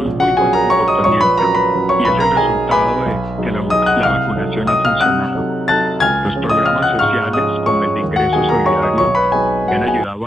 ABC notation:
X:1
M:3/4
L:1/8
Q:1/4=180
K:F#
V:1 name="Grand piano"
z [Ff] [Gg] [Aa] [cc'] [dd'] | [cc'] [Bb] [Aa] [Bb]2 [cc'] | [Bb] [Aa] [Gdg]2 [Bgb]2- | [Bgb]4 [dd'] [ff'] |
[ee']4 [_e_e'] [^e^e'] | [_g_e'_g']4 [=ag'=a']2 | [ge'g']3 [dd'] [ee'] [ff'] | [ec'e']2 [dd']2 [cc'] z |
z [Ff] [Gg] [Aa] [cc'] [dd'] | [cc'] [Bb] [Gdg]2 [Ff] [Gg] |]
V:2 name="Grand piano"
A,,,2 [F,CF]4 | A,,,2 [F,CF]2 [F,CF]2 | B,,,2 [F,D]4 | B,,,2 [F,DG]2 [F,DG]2 |
=C,,2 [_G,_E=A]4 | =C,2 [_G,_E=A]2 [G,EA]2 | C,,2 [E,CG]4 | G,,2 [E,CG]2 [E,CG]2 |
D,,2 [F,A,D]4 | B,,,2 [F,B,D]4 |]